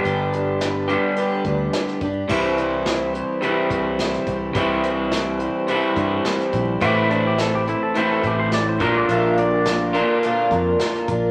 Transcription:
<<
  \new Staff \with { instrumentName = "Pedal steel guitar" } { \time 4/4 \key c \major \tempo 4 = 106 r1 | r1 | r1 | g'16 e'16 d'16 g'16 a'16 g'16 e'16 a'16 c''16 a'16 g'16 c''16 d''16 c''16 bes'16 d''16 |
e''8 d''2. r8 | }
  \new Staff \with { instrumentName = "Twelve-string acoustic guitar" } { \time 4/4 \key c \major <g d' g' b'>8 <d' g' b'>8 <g d' g' b'>8 <d' g' b'>8 <g d' g' b'>8 <d' g' b'>8 <g d' g' b'>8 <d' g' b'>8 | <c e g c' e' c''>8 <g c' e' c''>8 <g c' e' c''>8 <g c' e' c''>8 <c e g c' e' c''>8 <g c' e' c''>8 <g c' e' c''>8 <g c' e' c''>8 | <c e g c' e' c''>8 <g c' e' c''>8 <g c' e' c''>8 <g c' e' c''>8 <c e g c' e' c''>8 <g c' e' c''>8 <g c' e' c''>8 <g c' e' c''>8 | <a, e a c' e' c''>8 <a c' e' c''>8 <a c' e' c''>8 <a c' e' c''>8 <a, e a c' e' c''>8 <a c' e' c''>8 <a c' e' c''>8 <bes d' f' bes'>8 |
<bes, f bes d' f' bes'>8 <bes d' f' bes'>8 <bes d' f' bes'>8 <bes d' f' bes'>8 <bes, f bes d' f' bes'>8 <bes d' f' bes'>8 <bes d' f' bes'>8 <bes d' f' bes'>8 | }
  \new Staff \with { instrumentName = "Clean electric guitar" } { \clef bass \time 4/4 \key c \major <g, d g b d' g'>4. <g, d g b d' g'>2 r8 | <c e g c' e'>2 <c e g c' e'>2 | <c e g c' e'>2 <c e g c' e'>2 | <a, e a c' e'>2 <a, e a c' e'>4. <bes, d bes d' f'>8~ |
<bes, d bes d' f'>4. <bes, d bes d' f'>2 r8 | }
  \new Staff \with { instrumentName = "Fingered electric bass" } { \clef bass \time 4/4 \key c \major g,,2 r8 d,8 r8 g,8 | c,2 r8 c,4 c,8 | c,2 r8 g,8 r8 bes,,8 | a,,2 r8 a,,4 bes,,8 |
bes,,2 r8 f,8 r8 bes,,8 | }
  \new DrumStaff \with { instrumentName = "Drums" } \drummode { \time 4/4 hh8 hh8 <hh sn>8 hh8 hh8 <hh bd>8 <hh sn>16 sn16 <hh bd>8 | <cymc bd>8 hh8 <hh sn>8 hh8 hh8 <hh bd>8 <hh sn>16 sn16 <hh bd>8 | <hh bd>8 hh8 <hh sn>8 hh8 hh8 <hh bd>8 <hh sn>16 sn16 <hh bd>8 | <hh bd>8 hh8 <hh sn>8 hh8 hh8 <hh bd>8 <hh sn>8 <hh bd>8 |
hh8 hh8 <hh sn>8 hh8 hh8 <hh bd>8 <hh sn>16 sn16 <hh bd>8 | }
>>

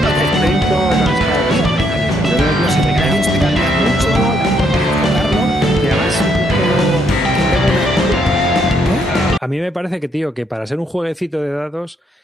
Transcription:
<<
  \new Staff \with { instrumentName = "Lead electric guitar" } { \time 4/4 \key d \mixolydian \tempo 4 = 204 d''4 fis''4 fis''4. b'8~ | b'4 cis''8 d''8 e''4 r8 e''8 | g''4 fis''4 e''4. d''8 | e''2 g''4. c''8~ |
c''8 r8 d''4 fis''4 a'4 | cis''8. e''16 e''4 b'4. r8 | \key c \major r8 g''4 d''8 c''8 d''8 c''8 f''8~ | f''4. r2 g'8 | }
  \new Staff \with { instrumentName = "Distorted electric guitar" } { \clef bass \time 4/4 \key d \mixolydian <d a d'>2. <d a d'>8 <a, e a>8~ | <a, e a>2. <a, e a>8 r8 | <g, d g>2.~ <g, d g>8 <g, d g>8 | <c g c'>2.~ <c g c'>8 <d a d'>8~ |
<d a d'>2. <d a d'>8 <a, e a>8~ | <a, e a>2 <g, d g>2 | \key c \major <c g c'>4 <c g c'>4 <c g c'>4 <c g c'>8 r8 | <f, c f>4 <f, c f>4 <f, c f>4 <f, c f>4 | }
  \new Staff \with { instrumentName = "Overdriven electric guitar" } { \clef bass \time 4/4 \key d \mixolydian <d a d'>4 <d a>8 r8 <d a>8 r8 <d a>8 r8 | <a, e a>4 <a, e>8 r8 <a, e>8 r8 <a, e>8 r8 | <g, d g>4 <g, d>8 r8 <g, d>8 r8 <g, d>8 r8 | <c g c'>4 <c g>8 r8 <c g>8 r8 <c g>8 r8 |
<d fis a>4 <d fis>8 r8 <d fis>8 r8 <d fis>8 r8 | <a, e a>4 <a, e>8 r8 <g, d f>4 <g, d>8 r8 | \key c \major <c e g c' e'>2.~ <c e g c' e'>8 <f a c' f'>8~ | <f a c' f'>2. <f a c' f'>8 r8 | }
  \new Staff \with { instrumentName = "Overdriven electric guitar" } { \clef bass \time 4/4 \key d \mixolydian <d a d'>4 <d a>8 r8 <d a>8 r8 <d a>8 r8 | <a, e a>4 <a, e>8 r8 <a, e>8 r8 <a, e>8 r8 | <g, d g>4 <g, d>8 r8 <g, d>8 r8 <g, d>8 r8 | <c g c'>4 <c g>8 r8 <c g>8 r8 <c g>8 r8 |
<d a d'>4 <d a>8 r8 <d a>8 r8 <d a>8 r8 | <a, e a>4 <a, e>8 r8 <g, d g>4 <g, d>8 r8 | \key c \major r1 | r1 | }
  \new Staff \with { instrumentName = "Picked electric bass" } { \clef bass \time 4/4 \key d \mixolydian d,8 d,8 d,8 d,8 d,8 d,8 b,,8 a,,8 | a,,8 a,,8 d,8 a,,8 a,,8 d,8 a,,8 a,,8 | g,,8 g,,8 g,,8 g,,8 g,,8 g,,8 d,8 g,8 | c,8 c,8 e,8 c,8 c,8 e,8 c,8 d,8 |
d,8 d,8 d,8 d,8 d,8 d,8 a,,8 a,,8 | a,,8 a,,8 d,8 a,,8 g,,8 c,8 g,,8 d,8 | \key c \major c,8 c,8 c,8 c,8 c,8 c,8 c,8 f,,8 | f,,8 f,,8 f,,8 f,,8 c,8 f,,8 f,,8 d,8 | }
  \new DrumStaff \with { instrumentName = "Drums" } \drummode { \time 4/4 <hho bd>4 <hho sn>8 bd8 <hho bd>4 <hho sn>8 bd8 | <hho bd>4 <hho sn>8 bd8 <hho bd>4 sn8 sn8 | <cymc bd>4 <hho sn>8 bd8 <hho bd>4 <hho sn>8 bd8 | <hho bd>4 <hho sn>8 bd8 <hho bd>4 <hho sn>8 bd8 |
<hho bd>4 <hho sn>8 bd8 <hho bd>4 <hho sn>8 bd8 | <hho bd>4 <hho sn>8 bd8 <hho bd>4 <hho sn>8 sn8 | <cymc bd>8 cymc8 <cymc sn>8 <cymc bd>8 <cymc bd>8 cymc8 <cymc sn>8 <cymc bd>8 | <cymc bd>8 cymc8 <cymc sn>8 <cymc bd>8 <cymc bd>8 cymc8 <cymc sn>8 <cymc bd>8 | }
>>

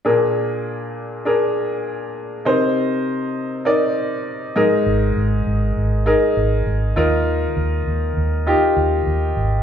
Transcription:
<<
  \new Staff \with { instrumentName = "Grand piano" } { \time 4/4 \key bes \mixolydian \tempo 4 = 100 <d' aes' bes'>2 <d' aes' bes'>2 | <ees' bes' c''>2 <ees' bes' d''>4. <ees' aes' bes'>8~ | <ees' aes' bes'>4. r8 <ees' aes' bes'>4. <ees' f' bes'>8~ | <ees' f' bes'>4. r8 <ees' f' g'>2 | }
  \new Staff \with { instrumentName = "Grand piano" } { \clef bass \time 4/4 \key bes \mixolydian bes,4. r2 r8 | c4. r2 aes,8~ | aes,4 r2 r8 ees8~ | ees4 r2. | }
  \new Staff \with { instrumentName = "Fingered electric bass" } { \clef bass \time 4/4 \key bes \mixolydian r1 | r1 | aes,,8 aes,,8 aes,,8 aes,,8. r16 aes,,8 aes,,8 ees,8~ | ees,8 ees,8 ees,8 ees,8. r16 ees,8 ees,8 aes,,8 | }
>>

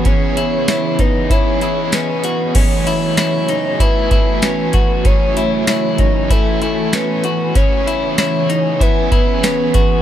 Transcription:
<<
  \new Staff \with { instrumentName = "Soft synth lead" } { \time 4/4 \key fis \dorian \tempo 4 = 96 cis''4. b'8 cis''4 b'4 | cis''4 cis''4 b'4 b'4 | cis''4 cis''4 a'8 a'8 b'4 | cis''4 cis''4 b'4 b'4 | }
  \new Staff \with { instrumentName = "Clean electric guitar" } { \time 4/4 \key fis \dorian cis'8 e'8 e'8 dis'8 e'8 e'8 cis'8 fis'8 | cis'8 e'8 e'8 dis'8 e'8 e'8 cis'8 fis'8 | cis'8 e'8 e'8 dis'8 e'8 e'8 cis'8 fis'8 | cis'8 e'8 e'8 dis'8 e'8 e'8 cis'8 fis'8 | }
  \new Staff \with { instrumentName = "Ambient pad" } { \time 4/4 \key fis \dorian << { <e gis'>1 | <e gis''>1~ | <e gis''>1~ | <e gis''>1 | } \\ { <b dis''>1 | <a fis'>1~ | <a fis'>1 | <b cis'>1 | } >> }
  \new Staff \with { instrumentName = "Overdriven electric guitar" } { \time 4/4 \key fis \dorian <cis e b cis' gis'>2 <e b cis' gis'>8 <b cis' gis'>4. | <fis, cis e a cis' gis'>2 <e a cis' gis'>8 <e a cis' gis'>4. | <fis, cis e a cis' gis'>2 <e a cis'>8 <e a cis'>4. | <cis e b cis' gis'>2 <e b cis' gis'>8 <b cis' gis'>4. | }
  \new DrumStaff \with { instrumentName = "Drums" } \drummode { \time 4/4 <hh bd>8 hh8 <hh sn tamb>8 <hh bd>8 <hh bd>8 hh8 <hh sn tamb>8 hh8 | <cymc hh bd>8 hh8 <hh sn tamb>8 hh8 <hh bd>8 <hh bd>8 <hh sn tamb>8 <hh bd>8 | <hh bd>8 hh8 <hh sn tamb>8 <hh bd>8 <hh bd>8 hh8 <hh sn tamb>8 hh8 | <hh bd>8 hh8 <hh sn tamb>8 hh8 <hh bd>8 <hh bd>8 <hh sn tamb>8 <hh bd>8 | }
>>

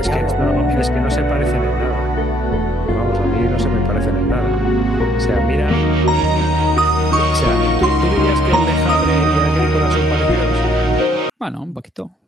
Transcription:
<<
  \new Staff \with { instrumentName = "Synth bell" } { \time 4/4 \key ees \dorian \tempo 4 = 85 r1 | r1 | r8 bes''4 ees'''8 des'''4 c'''4 | bes''8 ees'''2. r8 | }
  \new Staff \with { instrumentName = "Celesta" } { \time 4/4 \key ees \dorian a''2~ a''8 r4. | r2. r8 f''8~ | f''8 ges'2~ ges'8 r4 | des''2~ des''8 r4 c''8 | }
  \new Staff \with { instrumentName = "Clean electric guitar" } { \time 4/4 \key ees \dorian fis'8 d'8 b8 d'8 fis'8 fis'8 a'8 a'8 | f'8 des'8 bes8 des'8 ges'8 ges'8 bes'8 bes'8 | bes8 des'8 ees'8 ges'8 ees'8 f'8 ges'8 ees'8 | bes8 des'8 ees'8 ges'8 ees'8 f'8 ges'8 ees'8 | }
  \new Staff \with { instrumentName = "Overdriven electric guitar" } { \time 4/4 \key ees \dorian r1 | r1 | <ees ges des' ees' bes'>2 <ees ges des' ees' bes'>4. <des' ees' bes'>8 | <ees ges des' ees'>2 <ees ges des' ees' bes'>4. <des' ees' bes'>8 | }
  \new Staff \with { instrumentName = "Analog synth pad" } { \time 4/4 \key ees \dorian << { <d a fis'>1 | <des ges f'>2 <c aes ges'>2 | <ges ees' ees''>1~ | <ges ees' ees''>1 | } \\ { b1 | bes1 | bes'1~ | bes'1 | } >> }
  \new Staff \with { instrumentName = "Fingered electric bass" } { \clef bass \time 4/4 \key ees \dorian fis,,8. b,,2~ b,,8. fes,,8 | ges,,8. f,,4~ f,,16 aes,,4 bes,,8 des,8 | ees,8. ees,4.~ ees,16 bes,,8 des,8 des,8 | ees,8. ees,4.~ ees,16 bes,,4 r8 | }
>>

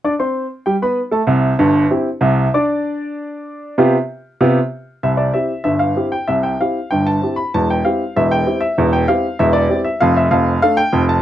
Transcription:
<<
  \new Staff \with { instrumentName = "Upright piano" } { \time 2/4 \key c \major \tempo 4 = 96 <d' d'' d'''>16 <c' c'' c'''>8. <g g' g''>16 <b b' b''>8 <a a' a''>16 | r2 | <d' d'' d'''>2~ | <d' d'' d'''>4. r8 |
e''16 d''16 e''8 e''16 f''8 g''16 | e''16 g''16 f''8 g''16 a''8 b''16 | a''16 g''16 f''8 e''16 g''8 e''16~ | e''16 g''16 f''8 e''16 d''8 e''16 |
f''16 e''16 f''8 f''16 g''8 a''16 | }
  \new Staff \with { instrumentName = "Upright piano" } { \time 2/4 \key c \major r2 | <c, c>8 <g,, g,>8 <c' e' g'>8 <c, c>8 | r2 | <c b f' g'>8 r8 <c b f' g'>8 r8 |
<c, c>8 <c' e' g'>8 <g,, g,>8 <c' e' g'>8 | <c, c>8 <c' e' g'>8 <g,, g,>8 <c' e' g'>8 | <e,, e,>8 <c' e' g'>8 <e,, e,>8 <c' e' g'>8 | <e,, e,>8 <c' e' g'>8 <e,, e,>8 <c' e' g'>8 |
<f,, f,>8 <f,, f,>8 <a d' a'>8 <f,, f,>8 | }
>>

